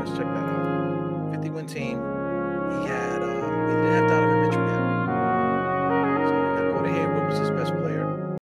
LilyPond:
<<
  \new Staff \with { instrumentName = "Trumpet" } { \time 3/4 \key des \major \tempo 4 = 108 aes'2~ aes'8 r8 | des''2.~ | des''2. | ees''2. |
f''2 ees''8 r8 | }
  \new Staff \with { instrumentName = "Flugelhorn" } { \time 3/4 \key des \major f'2~ f'8 r8 | des'2 aes'4 | bes'2 f'4 | ges'4. bes'16 aes'16 bes'4 |
aes'2~ aes'8 r8 | }
  \new Staff \with { instrumentName = "French horn" } { \time 3/4 \key des \major des'2 c'8 r8 | bes8 aes8 f'8 ees'8 f'4 | ees'2 des'8 c'8 | bes8 bes8 des'4 ees'8 des'8 |
f4 aes8 f8 ees8 ges8 | }
  \new Staff \with { instrumentName = "Trombone" } { \clef bass \time 3/4 \key des \major f2 ees8 r8 | f2. | bes2. | des'2.~ |
des'2 c'8 r8 | }
  \new Staff \with { instrumentName = "Tuba" } { \clef bass \time 3/4 \key des \major aes,,2~ aes,,8 r8 | des,2. | bes,,2. | ges,,2. |
aes,,2~ aes,,8 r8 | }
>>